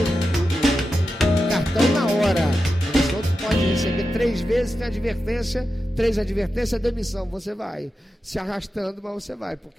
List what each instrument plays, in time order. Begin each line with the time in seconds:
Already playing: tine electric piano F3 A#3 D#4 G#4 C5
0.05 upright bass F2, ride
0.21 ride
0.34 kick, hi-hat pedal
0.50 snare, ride
0.63 upright bass C2, snare, ride
0.79 kick, ride
0.92 upright bass F2, hi-hat pedal
1.08 muted upright bass stroke, ride
1.20 upright bass F2, tine electric piano F3 A#3 D#4 G#4 D#5, kick, ride
1.37 ride
1.50 muted upright bass stroke, hi-hat pedal
1.66 upright bass F2, ride
1.78 tine electric piano F3 A#3 D#4 G#4 C5, snare, ride
1.95 ride
2.08 muted upright bass stroke, hi-hat pedal
2.23 upright bass F2, ride
2.36 upright bass F2, ride
2.52 snare, ride
2.65 kick, hi-hat pedal
2.81 snare, ride
2.94 upright bass C2, snare, ride
3.10 kick, ride
3.23 upright bass F2, hi-hat pedal
3.39 muted upright bass stroke, snare, ride
3.48 upright bass F1, tine electric piano F3 A#3 D#4, kick, crash
3.53 tine electric piano G#4 C5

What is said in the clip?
o, o, o, o cartão na hora. Porque senão tu pode receber três vezes, tem advertência, três advertências, demissão. Você vai se arrastando, mas você vai, porque